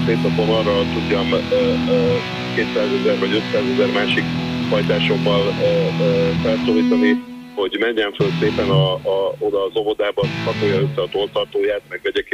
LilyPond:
\new Staff \with { instrumentName = "Distorted electric guitar" } { \clef bass \time 4/4 \key b \phrygian \tempo 4 = 118 <e, b, e>8 <b, e>8 <e, b, e>4. <b, e>8 <e, b, e>8 <b, e>8 | <b, fis b>8 <fis b>8 <b, fis b>4. <fis b>8 <b, fis b>8 <fis b>8 | <e, b, e>8 <b, e>8 <e, b, e>4. <b, e>8 <e, b, e>8 <b, e>8 | <e, b, e>8 <e, b, e>8 r2. |
<e, b, e>8 <e, b, e>8 r2. | <a, e a>8 <a, e a>8 r2. | }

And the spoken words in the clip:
szép napon arra tudjam 200 ezer vagy 500 ezer másik fajtásommal felszólítani, hogy menjen föl szépen a, a, oda az óvodába, pakolja össze a toltartóját, meg vegye ki